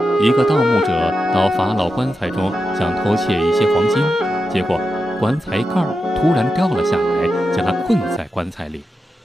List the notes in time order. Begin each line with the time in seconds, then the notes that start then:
Already playing: F3 A#3 C#4 D#4 F4
0.00 G#4
0.28 A#3 C#4 D#4 F4 F#4
0.56 A#4
0.83 F#4
0.98 F#3 A#3 C#4 D#4 G#4
1.12 F#4
1.54 F#3 A#3 C#4 D#4 F#4
2.24 F3 A#3 C#4 D#4 F#4
2.51 F#3 A3 C#4 E4 F#4 G#4
3.38 G#4
3.50 F#3 A3 C#4 E4 G#4
3.94 A#4
4.19 F#3 A3 C#4 E4 F#4 G#4
4.49 F#4
4.76 F#3 A3 C#4 E4 G#4
5.46 F#3 A3 C#4 E4 F#4
5.90 F#4
6.03 F#3 A3 C#4 E4 A4
6.72 F#3 A3 C#4 E4 G#4
7.01 F3 A#3 C4 C#4 G#4
7.31 A#4
7.58 F#4
7.88 F4
8.00 F3 A#3 C4 C#4 G4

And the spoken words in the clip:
一个盗墓者到法老棺材中想偷窃一些黄金。结果，棺材盖突然掉了下来，将他困在棺材里。